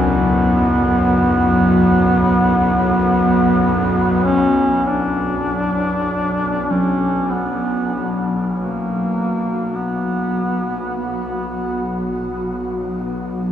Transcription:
Already playing: synth drone B1 F#2, kettle gongs C#2, duduk B3, singing bowl E4
4.24 duduk C#4
4.85 synth drone B1, ambient pad B2, duduk D4, singing bowl E4
5.22 ambient pad F#3
6.70 kettle gongs F#3, duduk C#4
7.32 duduk B3
8.54 duduk A#3
8.68 ambient pad F#4
9.75 duduk B3
10.97 duduk B3

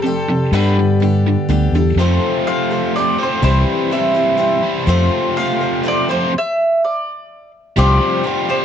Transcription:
0.02 overdriven electric guitar F2 C3, steel-string acoustic guitar G3, mandolin A4
0.06 steel-string acoustic guitar C4 G4 A4
0.28 overdriven electric guitar F2 C3
0.52 fingered electric bass G2, overdriven electric guitar G2 D3 G3, steel-string acoustic guitar G3 B3 D4 G4 A4, mandolin B4
0.79 overdriven electric guitar G2 D3
1.00 overdriven electric guitar G2 D3, steel-string acoustic guitar B3 D4 G4 A4
1.26 overdriven electric guitar G2 D3
1.49 fingered electric bass D2, overdriven electric guitar G2 D3, steel-string acoustic guitar B3 D4 G4 A4
1.72 fingered electric bass E2, overdriven electric guitar G2 D3, steel-string acoustic guitar G4 A4
1.78 steel-string acoustic guitar D4
1.96 fingered electric bass F2, overdriven electric guitar F2 C3 F3 A3 C4 F4, steel-string acoustic guitar F3 A3 C4
2.01 steel-string acoustic guitar A4 C5
2.47 steel-string acoustic guitar A3 C4 A4 C5, mandolin F5
2.71 steel-string acoustic guitar C4 A4 C5
2.96 steel-string acoustic guitar A3 C4 A4 C5, mandolin D5
3.18 overdriven electric guitar F2 C3 F3 A3 C4 F4, steel-string acoustic guitar C4 A4 C5
3.23 mandolin C5
3.42 fingered electric bass C2, steel-string acoustic guitar C3 E3 G3 C4 E4 C5, overdriven electric guitar C3 E3 G3 C4 E4, mandolin C5
3.91 steel-string acoustic guitar G3 C4 E4 C5, mandolin E5
4.14 steel-string acoustic guitar G3 C4 E4 C5
4.37 steel-string acoustic guitar G3 C4 E4 C5
4.63 overdriven electric guitar C3 E3 G3 C4 E4
4.87 fingered electric bass F2, overdriven electric guitar F2 C3 F3 A3 C4 F4, steel-string acoustic guitar F3 A3 C4 F4 C5
5.37 steel-string acoustic guitar A3 C4 F4 C5, mandolin F5
5.61 steel-string acoustic guitar C4 F4 C5
5.83 steel-string acoustic guitar A3 C4 F4 C5
5.88 mandolin D5
6.08 overdriven electric guitar F2 C3 F3 A3 C4 F4, steel-string acoustic guitar C4 F4 C5, mandolin C5
6.38 mandolin E5
6.84 mandolin D5
7.76 fingered electric bass C2, overdriven electric guitar C3 F3 G3 F4 G4, steel-string acoustic guitar C3 F3 G3 C4 F4 C5, tonewheel organ C4 F4 G4 C5, mandolin D5
8.01 overdriven electric guitar G3 F4 G4
8.24 overdriven electric guitar F3 G3 F4 G4, steel-string acoustic guitar G3 C4 F4 C5
8.48 overdriven electric guitar C3 F3 G3 F4 G4, steel-string acoustic guitar G3 C4 F4 C5, mandolin C5

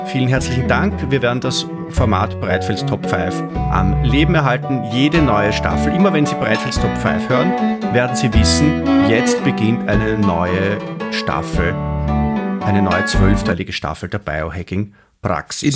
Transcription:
Already playing: nylon-string guitar F#4 B4 D5
0.02 cello F#3
0.11 cello F#3
0.19 cello F#3
0.25 cello F#3
0.36 upright bass E2, nylon-string guitar E3, cello B3
0.67 cello G3
0.91 cello F#3, nylon-string guitar E4 G4 B4
0.99 cello F#3
1.08 cello F#3
1.18 cello F#3
1.24 cello F#3
1.30 cello F#3
1.43 cello E3, nylon-string guitar E4 G4 B4
1.52 cello E3
1.60 cello E3
1.67 cello E3
1.75 cello E3
1.83 cello E3
1.97 upright bass F#2, nylon-string guitar F#3
2.49 nylon-string guitar C#4 F#4 A#4
2.77 cello C#3
2.99 cello F#3, nylon-string guitar C#4 F#4
3.04 nylon-string guitar A#4
3.28 cello E3
3.49 cello E3
3.54 upright bass B1, cello D3, nylon-string guitar B3
4.08 nylon-string guitar F#4 B4 D5
4.62 nylon-string guitar F#4 B4 D5
4.91 cello E3, mandolin G3
5.14 upright bass D2, nylon-string guitar D3, cello F#3, mandolin A3
5.68 cello A3, nylon-string guitar D4 F#4 A4, mandolin D4
5.96 cello G3, mandolin B3
6.22 cello F#3, mandolin A3, nylon-string guitar D4 F#4 A4
6.50 cello A3
6.54 mandolin C#4
6.74 upright bass B1, nylon-string guitar B2, cello B3, mandolin D4
7.04 cello A3, mandolin C#4
7.29 nylon-string guitar B3 D4 F#4, cello B3, mandolin D4
7.58 cello A3, mandolin C#4
7.81 cello G3, mandolin B3, nylon-string guitar B3 D4 F#4
8.08 cello A3, mandolin C#4
8.32 upright bass E2, nylon-string guitar E3, cello B3, mandolin E4
8.85 cello C#4, mandolin E4, nylon-string guitar E4 F#4 G4
9.15 cello B3, mandolin D4
9.38 cello G3, mandolin B3, nylon-string guitar E4 F#4 G4
9.92 upright bass A1, nylon-string guitar A3, cello A3, mandolin C#4
10.22 cello F#3, mandolin A3
10.47 cello E3, mandolin A3, nylon-string guitar A4 B4 C#5
10.54 cello E3, mandolin G3
10.64 cello E3, mandolin G3
10.70 cello E3, mandolin G3
10.79 cello E3, mandolin G3
10.85 cello E3, mandolin G3
10.99 cello A3, mandolin C#4, nylon-string guitar A4 B4 C#5
11.29 cello E3, mandolin G3
11.53 upright bass D2, nylon-string guitar D3, cello F#3, mandolin A3
12.06 cello A3, nylon-string guitar D4 E4 F#4, mandolin D4
12.36 cello G3, mandolin B3
12.60 cello F#3, mandolin A3, nylon-string guitar D4 E4 F#4
12.89 cello A3, mandolin C#4
13.12 upright bass G1, nylon-string guitar G3, cello A#3, mandolin D4
13.42 cello A3, mandolin C#4

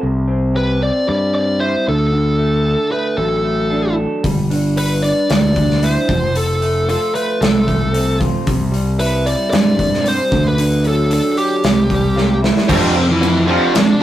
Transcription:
0.01 fingered electric bass C2, clean electric guitar C3
0.28 clean electric guitar C4
0.55 clean electric guitar G4, lead electric guitar B4
0.80 clean electric guitar C4, lead electric guitar D5
1.07 fingered electric bass G2, clean electric guitar G3, lead electric guitar D5
1.33 clean electric guitar C4, lead electric guitar D5
1.60 clean electric guitar E4, lead electric guitar C5
1.87 fingered electric bass D2, clean electric guitar D3, lead electric guitar A4
2.12 clean electric guitar D3
2.38 clean electric guitar A3
2.65 clean electric guitar A4
2.92 clean electric guitar A3, lead electric guitar B4
3.18 fingered electric bass A1, clean electric guitar F#3, lead electric guitar A4
3.44 clean electric guitar A3
3.70 clean electric guitar D4
3.96 clean electric guitar A4
4.23 fingered electric bass G1, clean electric guitar G3, kick, open hi-hat
4.50 clean electric guitar D4, open hi-hat
4.76 clean electric guitar B4, lead electric guitar B4, open hi-hat
5.02 clean electric guitar D4, lead electric guitar D5, open hi-hat
5.29 fingered electric bass D2, clean electric guitar G3, lead electric guitar D5, snare, open hi-hat
5.56 clean electric guitar D4, kick, open hi-hat
5.70 snare
5.83 clean electric guitar E4, lead electric guitar C5, open hi-hat
6.08 fingered electric bass F1, clean electric guitar F3, kick, open hi-hat
6.34 clean electric guitar F3, lead electric guitar A4, open hi-hat
6.62 clean electric guitar A3, open hi-hat
6.88 clean electric guitar F4, lead electric guitar A4, open hi-hat
7.14 clean electric guitar A3, lead electric guitar B4, open hi-hat
7.40 fingered electric bass C2, clean electric guitar F3, lead electric guitar A4, snare, open hi-hat
7.67 clean electric guitar A3, kick, open hi-hat
7.93 clean electric guitar C4, open hi-hat
8.20 clean electric guitar F4, kick, open hi-hat
8.46 fingered electric bass C2, clean electric guitar C3, kick, open hi-hat
8.71 clean electric guitar G3, open hi-hat
8.99 clean electric guitar E4, lead electric guitar B4, open hi-hat
9.25 clean electric guitar G3, lead electric guitar D5, open hi-hat
9.50 fingered electric bass G2, clean electric guitar C3, lead electric guitar D5, snare, open hi-hat
9.77 clean electric guitar G3, kick, open hi-hat
9.94 snare
10.04 clean electric guitar C4, open hi-hat
10.08 lead electric guitar C5
10.31 fingered electric bass D2, clean electric guitar D3, kick, open hi-hat
10.48 lead electric guitar B4
10.57 clean electric guitar D3, open hi-hat
10.84 clean electric guitar F#3, open hi-hat
10.88 lead electric guitar A4
11.10 clean electric guitar D4, lead electric guitar A4, open hi-hat
11.36 clean electric guitar F#3, lead electric guitar G4, open hi-hat
11.63 fingered electric bass C2, clean electric guitar C3, snare, open hi-hat
11.89 clean electric guitar G3, kick, open hi-hat
12.16 clean electric guitar A#3, snare
12.42 clean electric guitar E4, snare
12.57 snare
12.68 distorted electric guitar F2 C3 F3, fingered electric bass F2, clean electric guitar F3 C4 D4, lead electric guitar C4 C5, kick, crash
12.95 distorted electric guitar F2 C3, clean electric guitar F3 C4
13.10 lead electric guitar E3 E4
13.21 distorted electric guitar F2 C3, clean electric guitar F3 C4, crash
13.47 distorted electric guitar F2 C3 F3, clean electric guitar F3 C4 D4, lead electric guitar F3 F4
13.74 distorted electric guitar F2 C3, clean electric guitar F3 C4, lead electric guitar D4 D5, snare, crash

